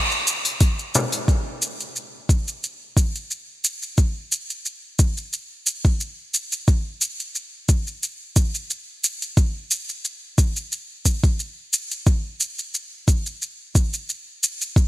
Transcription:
0.11 shaker soft
0.27 open hi-hat soft
0.27 shaker medium
0.45 open hi-hat soft
0.45 shaker soft
0.60 kick loud
0.60 open hi-hat medium
0.60 shaker soft
0.79 shaker soft
0.95 frame drum medium
0.95 shaker medium
1.12 open hi-hat soft
1.12 shaker soft
1.28 kick loud
1.28 shaker soft
1.62 shaker medium
1.80 shaker soft
1.96 shaker soft
2.29 kick medium
2.29 shaker medium
2.48 shaker soft
2.64 shaker soft
2.97 kick medium
2.97 shaker medium
3.15 shaker soft
3.31 shaker soft
3.64 shaker medium
3.82 shaker soft
3.98 kick loud
3.98 shaker soft
4.32 shaker medium
4.50 shaker soft
4.65 shaker soft
4.99 kick medium
4.99 shaker medium
5.17 shaker soft
5.33 shaker soft
5.66 shaker medium
5.85 kick medium
5.85 shaker soft
6.00 shaker soft
6.34 shaker medium
6.52 shaker soft
6.68 kick loud
6.68 shaker soft
7.01 shaker medium
7.20 shaker soft
7.35 shaker soft
7.69 kick medium
7.69 shaker medium
7.87 shaker soft
8.03 shaker soft
8.36 kick medium
8.36 shaker medium
8.55 shaker soft
8.70 shaker soft
9.04 shaker medium
9.22 shaker soft
9.37 kick loud
9.37 shaker soft
9.71 shaker medium
9.89 shaker soft
10.05 shaker soft
10.38 kick loud
10.38 shaker medium
10.56 shaker soft
10.72 shaker soft
11.06 kick medium
11.06 shaker medium
11.24 kick medium
11.24 shaker soft
11.40 shaker soft
11.73 shaker medium
11.91 shaker soft
12.07 kick loud
12.07 shaker soft
12.40 shaker medium
12.59 shaker soft
12.74 shaker soft
13.08 kick medium
13.08 shaker medium
13.26 shaker soft
13.42 shaker soft
13.75 kick medium
13.75 shaker medium
13.94 shaker soft
14.09 shaker soft
14.43 shaker medium
14.61 shaker soft
14.76 kick loud
14.76 shaker soft

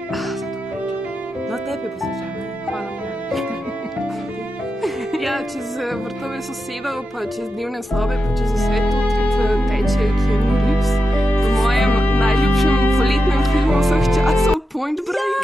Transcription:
0.00 0.10 C2 soft
0.00 0.11 C4 soft
0.00 0.11 F4 soft
0.00 0.12 F4 soft
0.00 0.11 G4 soft
0.00 0.11 A4 soft
0.00 0.11 C5 medium
0.09 1.98 C2 soft
0.09 0.43 G4 soft
0.09 0.68 E5 medium
0.42 0.74 E4 soft
0.42 0.91 G4 soft
0.71 1.06 G4 medium
0.71 1.04 A4 soft
0.71 1.31 D5 medium
1.04 1.35 F4 soft
1.04 1.56 G4 soft
1.35 1.89 C4 soft
1.35 2.01 E4 soft
1.35 1.98 C5 medium
1.69 2.02 G4 soft
2.01 3.92 C2 soft
2.01 2.69 E4 soft
2.01 2.63 A5 medium
2.34 2.86 A4 soft
2.68 3.00 F4 medium
2.68 3.00 B4 soft
2.68 3.28 G5 medium
2.99 3.32 E4 soft
2.99 3.51 A4 soft
3.30 3.83 C#4 soft
3.30 3.63 F4 medium
3.30 3.91 C#5 medium
3.64 3.98 E4 soft
3.64 3.96 A4 soft
3.96 5.87 C2 soft
3.96 4.30 D4 soft
3.96 4.56 F5 medium
4.27 4.62 F4 soft
4.27 4.79 A4 soft
4.59 5.27 G4 medium
4.59 4.92 B4 soft
4.59 5.20 E5 medium
4.92 5.44 A4 soft
5.24 5.77 D4 soft
5.24 5.60 F4 soft
5.24 5.86 D5 medium
5.58 5.90 E4 soft
5.58 5.91 A4 soft
5.91 7.87 C2 soft
5.91 7.55 F4 soft
5.91 6.56 C5 soft
6.24 6.78 A4 soft
6.58 6.91 C5 soft
6.91 7.45 A4 soft
7.24 7.78 F4 soft
7.24 7.88 D5 medium
7.58 7.91 A4 soft
7.91 9.87 E1 medium
7.91 9.81 E2 soft
7.91 11.75 B3 medium
7.91 9.81 G#4 soft
7.91 9.80 E5 medium
8.24 8.76 B2 soft
8.57 9.08 G#3 soft
8.57 8.90 E4 soft
8.89 9.22 G#4 soft
8.89 9.40 B4 soft
9.20 9.54 B3 soft
9.20 9.72 G#4 soft
9.52 9.86 C4 soft
9.52 9.85 E4 soft
9.84 13.71 G1 medium
9.84 11.74 G2 soft
9.84 10.50 D4 medium
9.84 13.66 G4 medium
9.84 10.45 D5 medium
10.16 10.68 D3 soft
10.48 11.00 G3 soft
10.48 11.14 E4 medium
10.48 10.79 B4 medium
10.81 11.33 B4 soft
11.13 11.80 D4 soft
11.13 11.65 G4 soft
11.13 11.74 D5 medium
11.46 11.78 D4 soft
11.77 13.66 G2 medium
11.77 14.54 C4 medium
11.77 12.10 C4 soft
11.77 13.65 E5 medium
12.10 12.62 D3 soft
12.10 12.42 B3 medium
12.42 12.93 G3 soft
12.42 13.08 C4 medium
12.75 13.26 C5 medium
13.06 13.39 D4 medium
13.06 13.57 G4 medium
13.37 13.69 D4 soft
13.37 13.69 E4 medium
13.69 14.54 F1 medium
13.69 14.54 F2 medium
13.69 14.34 F4 medium
13.69 14.54 A4 medium
13.69 14.28 D5 medium
14.00 14.51 C3 soft
14.31 14.54 A3 soft
14.31 14.54 G4 medium
14.31 14.54 C5 medium

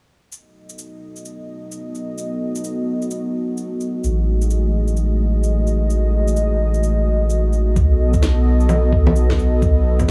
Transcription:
0.32 4.00 B3 medium
0.32 7.72 F#4 medium
0.32 4.00 A4 medium
0.32 4.00 D#5 medium
0.32 shaker soft
0.69 shaker soft
0.79 shaker medium
1.16 shaker soft
1.25 shaker medium
1.72 shaker medium
1.95 shaker soft
2.18 shaker medium
2.55 shaker medium
2.64 shaker medium
3.02 shaker soft
3.11 shaker medium
3.58 shaker medium
3.81 shaker soft
4.04 7.74 A1 medium
4.04 7.73 A3 medium
4.04 7.73 G#4 medium
4.04 7.73 D#5 medium
4.04 shaker medium
4.42 shaker medium
4.51 shaker medium
4.88 shaker soft
4.97 shaker medium
5.44 shaker medium
5.67 shaker soft
5.90 shaker soft
6.28 shaker medium
6.37 shaker medium
6.74 shaker soft
6.83 shaker medium
7.30 shaker medium
7.53 shaker soft
7.76 10.10 B1 medium
7.76 10.10 B3 medium
7.76 10.10 F#4 medium
7.76 10.10 A4 medium
7.76 10.10 D#5 medium
7.76 kick loud
7.76 shaker medium
8.14 kick loud
8.14 shaker medium
8.23 snare loud
8.23 shaker medium
8.60 shaker soft
8.69 low bongo medium
8.69 shaker medium
8.93 kick loud
9.07 low bongo medium
9.16 shaker medium
9.30 kick medium
9.30 snare medium
9.39 shaker soft
9.62 kick loud
9.62 shaker medium
9.99 kick loud
9.99 low bongo soft
9.99 shaker medium

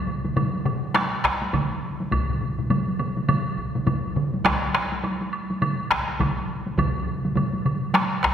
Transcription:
0.07 taiko low-mid medium
0.07 taiko mid medium
0.25 taiko low-mid medium
0.25 taiko mid medium
0.25 taiko high medium
0.36 taiko low-mid medium
0.36 taiko mid medium
0.36 taiko high medium
0.36 high woodblock soft
0.54 taiko high soft
0.65 taiko low-mid loud
0.65 taiko mid medium
0.65 high woodblock soft
0.94 taiko rim medium
0.94 taiko high medium
0.94 high woodblock soft
1.24 taiko rim medium
1.24 taiko medium
1.42 taiko high soft
1.53 taiko medium
1.53 taiko low-mid medium
1.53 taiko mid medium
1.53 taiko high medium
1.53 high woodblock soft
2.00 taiko high soft
2.12 taiko medium
2.12 taiko low-mid medium
2.12 taiko mid medium
2.12 taiko high medium
2.12 high woodblock soft
2.29 taiko low-mid medium
2.29 taiko mid medium
2.41 taiko low-mid medium
2.41 taiko mid medium
2.59 taiko low-mid medium
2.59 taiko mid medium
2.59 taiko high soft
2.70 taiko low-mid medium
2.70 taiko mid medium
2.70 taiko high medium
2.70 high woodblock soft
2.88 taiko high soft
2.99 taiko low-mid medium
2.99 taiko mid medium
2.99 high woodblock soft
3.17 taiko high soft
3.29 taiko low-mid medium
3.29 taiko mid medium
3.29 taiko high medium
3.29 high woodblock soft
3.58 taiko medium
3.75 taiko low-mid medium
3.75 taiko mid medium
3.75 taiko high medium
3.87 taiko medium
3.87 taiko low-mid medium
3.87 taiko mid medium
3.87 taiko high medium
3.87 high woodblock soft
4.16 taiko low-mid medium
4.16 taiko mid medium
4.34 taiko high soft
4.45 taiko rim medium
4.45 taiko medium
4.45 taiko high medium
4.45 high woodblock soft
4.74 taiko rim medium
4.92 taiko high soft
5.04 taiko high medium
5.04 high woodblock soft
5.21 taiko high soft
5.33 high woodblock soft
5.50 taiko high soft
5.62 taiko low-mid medium
5.62 taiko mid medium
5.62 taiko high medium
5.62 high woodblock soft
5.91 taiko rim medium
5.91 taiko medium
6.08 taiko high soft
6.19 taiko medium
6.19 taiko low-mid medium
6.19 taiko mid medium
6.19 taiko high medium
6.19 high woodblock soft
6.67 taiko high soft
6.78 taiko loud
6.78 taiko low-mid medium
6.78 taiko mid loud
6.78 taiko high medium
6.78 high woodblock soft
7.06 taiko low-mid medium
7.06 taiko mid medium
7.24 taiko low-mid medium
7.24 taiko mid medium
7.24 taiko high soft
7.36 taiko low-mid medium
7.36 taiko mid medium
7.36 taiko high medium
7.36 high woodblock soft
7.53 taiko high soft
7.65 taiko low-mid medium
7.65 taiko mid medium
7.65 high woodblock soft
7.94 taiko rim medium
7.94 taiko high medium
7.94 high woodblock soft
8.23 taiko rim medium
8.23 taiko medium

